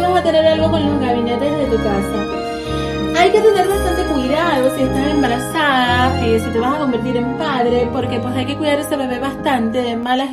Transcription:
Already playing: french horn section F3, harp F3 G#3 D4 D5, bassoon D4, violin section F4 F5, clarinet F4, cor anglais D5, flute section G#6
0.24 viola section G#3 D4, french horn section G#3, violin section G#4 G#5
0.40 harp G2
0.45 harp A#3
0.50 harp D#4
0.54 double bass section G1, cello section G2, bassoon A#3, clarinet D#4, harp A#4
0.58 cor anglais D#5, flute section A#5
0.91 viola section A#3 D#4
1.28 viola section A#3 D#4
1.44 harp C#3, french horn section D#4, violin section D#5 D#6
1.49 harp A#3
1.54 harp D#4
1.58 double bass section C#2, cello section C#3, bassoon A#3, clarinet D#4, harp G4, violin section C#5 C#6, cor anglais D#5
1.63 french horn section C#4, flute section G6
1.97 viola section G3 D#4
2.14 french horn section D#4, violin section D#5 D#6
2.31 viola section G3 D#4, french horn section F4, violin section F5 F6
2.65 double bass section C#2, cello section C#3, bassoon A#3, clarinet D#4, french horn section D#4, cor anglais D#5, violin section D#5 D#6, flute section G6
3.00 viola section G3 D#4
3.17 french horn section F4, violin section F5 F6
3.35 viola section G3 D#4, bassoon A#3, clarinet D#4, french horn section G4, cor anglais D#5, violin section G5 G6, flute section G6
3.53 harp C3
3.57 harp C4
3.62 harp D#4
3.66 bassoon C4, harp G#4, flute section G#6
3.70 double bass section C2, cello section C3, clarinet D#4, french horn section G#4, cor anglais D#5, violin section G#5 G#6
4.06 viola section G#3 D#4
4.24 french horn section F4, violin section F5 F6
4.42 viola section G#3 D#4, bassoon C4, french horn section D#4, clarinet D#4, violin section D#5 D#6, cor anglais D#5, flute section G#6
4.78 double bass section C2, cello section C3, bassoon C4, clarinet D#4, french horn section G#4, cor anglais D#5, violin section G#5 G#6, flute section G#6
5.14 viola section G#3 D#4
5.50 viola section G#3 D#4
5.68 harp F3
5.72 harp C4
5.77 harp D#4
5.81 harp G#4, violin section F6
5.85 double bass section F1, cello section F2, bassoon C4, clarinet D#4, french horn section F4, cor anglais F5, violin section F5, flute section G#6
6.20 viola section G#3 F4
6.39 french horn section C#4, violin section C#5 C#6
6.57 viola section G#3 F4, bassoon C4, french horn section C4, clarinet D#4, violin section C5 C6, cor anglais F5, flute section G#6
6.74 harp C#3
6.79 harp A#3
6.83 harp F4
6.88 harp A#4, flute section A#5, violin section A#5
6.92 cello section C#2, double bass section C#2, bassoon A#3, french horn section A#3, clarinet C#4, violin section A#4, cor anglais F5
7.26 french horn section G#3, viola section A#3 F4, violin section G#4 G#5
7.47 harp D#3
7.51 harp A#3
7.56 harp D#4
7.60 harp D#5
7.64 cello section D#2, double bass section D#2, french horn section G3, bassoon A#3, viola section A#3 D#4, clarinet D#4, violin section G4 G5, cor anglais D#5, flute section A#5
7.84 harp G#2
7.89 harp C4
7.93 harp D#4
7.98 double bass section G#1, timpani G#2, harp D#5
8.02 cello section G#2, french horn section G3, bassoon C4, clarinet D#4, violin section G4 G5, cor anglais D#5, flute section G#6
8.40 french horn section G#3, clarinet C4, bassoon C4, viola section C4 D#4, violin section G#4 G#5, cor anglais D#5, flute section G#6
8.80 viola section C4 D#4
8.97 clarinet C#4
9.15 double bass section G#1, cello section G#2, clarinet D#4
9.54 viola section C4 D#4, clarinet C4
9.93 viola section C4 D#4, clarinet C4

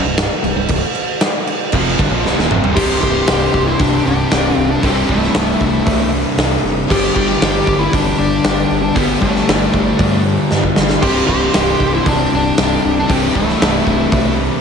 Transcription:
0.04 fingered electric bass C1, overdriven electric guitar C2 G2
0.17 snare, crash
0.43 fingered electric bass C1, overdriven electric guitar C2 G2, crash
0.56 fingered electric bass C1, overdriven electric guitar C2 G2
0.68 fingered electric bass C1, overdriven electric guitar C2 G2, kick, crash
0.95 crash
1.21 snare, crash
1.47 crash
1.72 fingered electric bass F1, overdriven electric guitar F2 C3 F3, kick, crash
1.99 fingered electric bass G1, overdriven electric guitar G2 D3, kick, crash
2.10 fingered electric bass A#1, overdriven electric guitar A#2 F3
2.24 fingered electric bass C1, overdriven electric guitar C2 G2, snare
2.35 fingered electric bass D#1, overdriven electric guitar D#2 A#2, snare
2.39 distorted electric guitar D#2
2.49 fingered electric bass F1, overdriven electric guitar F2 C3, mid tom
2.62 fingered electric bass C1, overdriven electric guitar C2 G2, floor tom
2.73 fingered electric bass C1, overdriven electric guitar C2 G2 C3, lead electric guitar G4 C5, kick, crash
3.01 fingered electric bass C1, lead electric guitar G4 C5, kick
3.27 fingered electric bass C1, snare, open hi-hat
3.54 fingered electric bass C1, kick
3.67 lead electric guitar E4 C5
3.78 fingered electric bass C1, overdriven electric guitar C2 G2 C3, lead electric guitar D4 G4, kick, open hi-hat
4.05 fingered electric bass C1, lead electric guitar D4 G4
4.31 fingered electric bass C1, snare, open hi-hat
4.54 fingered electric bass C1, lead electric guitar C4 F4
4.71 lead electric guitar D4 A4
4.80 fingered electric bass C1, overdriven electric guitar C2 G2 C3, lead electric guitar C4, kick, open hi-hat
4.86 lead electric guitar G4
5.09 fingered electric bass C1, lead electric guitar A3 E4, kick
5.23 snare
5.34 fingered electric bass C1, snare, open hi-hat
5.61 fingered electric bass C1, kick
5.85 overdriven electric guitar C2 G2 C3, fingered electric bass C2, kick, open hi-hat
6.37 fingered electric bass C2, snare, open hi-hat
6.63 fingered electric bass F1
6.88 fingered electric bass G1, overdriven electric guitar G2 D3 G3, lead electric guitar G4 D5, kick, crash
7.15 fingered electric bass G1, lead electric guitar G4 D5, kick
7.29 snare
7.41 fingered electric bass G1, snare, open hi-hat
7.67 fingered electric bass G1, kick
7.79 lead electric guitar E4 B4
7.91 fingered electric bass G1, overdriven electric guitar G2 D3 G3, lead electric guitar D4 G4, kick, open hi-hat
8.18 fingered electric bass G1, lead electric guitar D4 G4
8.44 fingered electric bass G1, snare, open hi-hat
8.70 fingered electric bass G1
8.82 lead electric guitar D4 A4
8.94 fingered electric bass G1, overdriven electric guitar G2 D3 G3, lead electric guitar B3 G4, kick, open hi-hat
9.21 fingered electric bass G1, lead electric guitar A3 D4, kick
9.36 snare
9.48 fingered electric bass G1, snare, open hi-hat
9.74 fingered electric bass G1, kick
9.97 overdriven electric guitar G2 D3 G3, fingered electric bass G2, kick, open hi-hat
10.51 fingered electric bass G2, snare
10.64 kick
10.76 fingered electric bass G1, snare
10.90 snare
11.00 fingered electric bass C1, overdriven electric guitar C2 G2 C3, lead electric guitar G4 C5, kick, crash
11.26 fingered electric bass C1, lead electric guitar G4 C5, kick
11.54 fingered electric bass C1, snare, open hi-hat
11.80 fingered electric bass C1, kick
11.94 lead electric guitar E4 C5
12.03 fingered electric bass C1, overdriven electric guitar C2 G2 C3, kick, open hi-hat
12.08 lead electric guitar D4 G4
12.32 fingered electric bass C1, lead electric guitar D4 G4
12.57 fingered electric bass C1, snare, open hi-hat
12.84 fingered electric bass C1
12.99 lead electric guitar D4 A4
13.08 fingered electric bass C1, overdriven electric guitar C2 G2 C3, lead electric guitar C4 G4, kick, open hi-hat
13.35 fingered electric bass C1, lead electric guitar A3 E4, kick
13.49 snare
13.60 fingered electric bass C1, snare, open hi-hat
13.87 fingered electric bass C1, kick
14.11 overdriven electric guitar C2 G2 C3, fingered electric bass C2, kick, open hi-hat

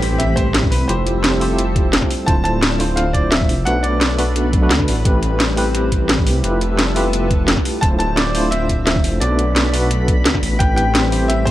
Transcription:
Already playing: detuned saw bass A1, analog synth pad G3 C4 B5, tine electric piano C4 E4 G4 B4, grand piano G5, impact
0.00 tine electric piano A3 C4 E4 G4 C5, open hi-hat
0.18 grand piano E5, snare, closed hi-hat
0.36 grand piano C5, kick, closed hi-hat
0.54 snare, closed hi-hat
0.63 kick
0.71 detuned saw bass C2, grand piano B4, open hi-hat
0.88 detuned saw bass F1, analog synth pad G3 C4 A4 E5, tine electric piano A3 E4 F4 G4 C5, grand piano C5, closed hi-hat
1.07 closed hi-hat
1.24 snare, closed hi-hat
1.40 tine electric piano A3 E4 F4 G4 C5, open hi-hat
1.59 closed hi-hat
1.76 kick, closed hi-hat
1.93 snare, closed hi-hat
2.02 kick, snare
2.11 open hi-hat
2.26 detuned saw bass D1, tine electric piano A3 D4 E4 F4 C5, analog synth pad C4, grand piano A5, kick, closed hi-hat
2.44 grand piano A5, closed hi-hat
2.63 snare, closed hi-hat
2.79 tine electric piano A3 D4 E4 F4 C5, open hi-hat
2.96 grand piano F5, snare, closed hi-hat
3.13 grand piano D5, kick, closed hi-hat
3.31 grand piano E5, snare, closed hi-hat
3.41 kick
3.49 detuned saw bass F1, open hi-hat
3.65 detuned saw bass B1, tine electric piano A3 B3 D4 F#4 B4, analog synth pad A3 D4 B4, grand piano F#5, closed hi-hat
3.83 grand piano D5, closed hi-hat
4.01 snare, closed hi-hat
4.17 tine electric piano A3 B3 D4 F#4 B4, open hi-hat
4.36 closed hi-hat
4.53 kick, closed hi-hat
4.61 tine electric piano A3 B3 D4 F#4 B4
4.71 detuned saw bass D2, snare, closed hi-hat
4.80 kick, snare
4.88 detuned saw bass A1, open hi-hat
5.04 detuned saw bass A1, analog synth pad G3 C4, tine electric piano A3 C4 E4 G4 B4, kick, closed hi-hat
5.23 closed hi-hat
5.40 snare, closed hi-hat
5.56 tine electric piano A3 C4 E4 G4 B4, open hi-hat
5.75 snare, closed hi-hat
5.92 kick, closed hi-hat
6.09 snare, closed hi-hat
6.18 kick
6.27 detuned saw bass C2, open hi-hat
6.43 detuned saw bass F1, tine electric piano A3 E4 F4 G4 B4, analog synth pad B3 A4 E5, closed hi-hat
6.61 closed hi-hat
6.79 snare, closed hi-hat
6.95 tine electric piano A3 E4 F4 G4 B4, open hi-hat
7.13 closed hi-hat
7.31 kick, closed hi-hat
7.48 snare, closed hi-hat
7.57 kick, snare
7.65 open hi-hat
7.81 detuned saw bass D1, tine electric piano A3 D4 E4 F4 C5, analog synth pad C4, grand piano A5, kick, closed hi-hat
7.99 grand piano A5, closed hi-hat
8.16 grand piano D5, snare, closed hi-hat
8.34 tine electric piano A3 D4 E4 F4 C5, open hi-hat
8.51 grand piano E5, snare, closed hi-hat
8.69 kick, closed hi-hat
8.86 grand piano E5, snare, closed hi-hat
8.96 kick
9.04 detuned saw bass F1, open hi-hat
9.20 detuned saw bass B1, tine electric piano A3 B3 D4 F#4 B4, analog synth pad A3 D4 B5, grand piano D5, closed hi-hat
9.39 closed hi-hat
9.56 snare, closed hi-hat
9.72 tine electric piano A3 B3 D4 F#4 B4, open hi-hat
9.91 closed hi-hat
10.08 kick, closed hi-hat
10.25 detuned saw bass D2, snare, closed hi-hat
10.34 kick, snare
10.43 detuned saw bass A1, open hi-hat
10.59 detuned saw bass A1, analog synth pad G3 C4, tine electric piano A3 C4 E4 G4 B4, grand piano G5, kick, closed hi-hat
10.76 grand piano G5, closed hi-hat
10.95 snare, closed hi-hat
11.11 tine electric piano A3 C4 E4 G4 C5, open hi-hat
11.28 grand piano E5, snare, closed hi-hat
11.45 grand piano C5, kick, closed hi-hat

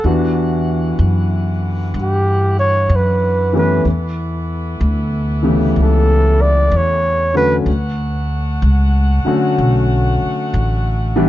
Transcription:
Already playing: saxophone section F#5
0.04 upright bass E2, saxophone section D3 E3 E4, grand piano E3 B3 D4 F#4 G4
0.99 upright bass F#2
1.94 upright bass G2
2.02 flugelhorn G4
2.59 flugelhorn C#5
2.89 upright bass F#2
2.96 flugelhorn B4
3.53 grand piano E3 A3 B3 C#4 G4
3.57 flugelhorn B4
3.85 upright bass E2, saxophone section B3 E4 A4
4.81 upright bass D2
5.42 grand piano C#3 E3 A3 B3 G4
5.76 upright bass C#2
5.82 flugelhorn A4
6.41 flugelhorn D5
6.72 upright bass E2
6.77 flugelhorn C#5
7.34 grand piano D3 F#3 A3 C#4 F#4, flugelhorn B4
7.66 upright bass D2, saxophone section A3 C#5 F#5
8.62 upright bass C#2
9.25 grand piano D3 F#3 A3 C#4 F#4, muted upright bass stroke
9.58 upright bass B1
10.22 muted upright bass stroke
10.54 upright bass A1
11.16 grand piano E3 G3 B3 D4 G4

